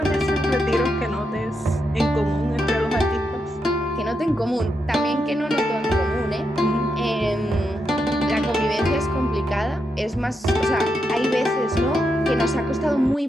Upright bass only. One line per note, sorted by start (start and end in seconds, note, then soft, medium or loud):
0.05 1.20 D2 medium
1.36 1.64 A1 medium
1.67 2.83 D2 medium
2.97 4.13 D2 medium
4.28 4.42 A1 medium
4.60 4.89 D2 medium
5.91 7.06 D2 medium
7.20 7.49 A1 medium
7.53 8.69 D2 medium
8.84 9.99 D2 medium
10.13 10.27 A1 medium
10.47 10.75 D2 medium
11.75 12.91 D2 medium
13.05 13.14 A1 medium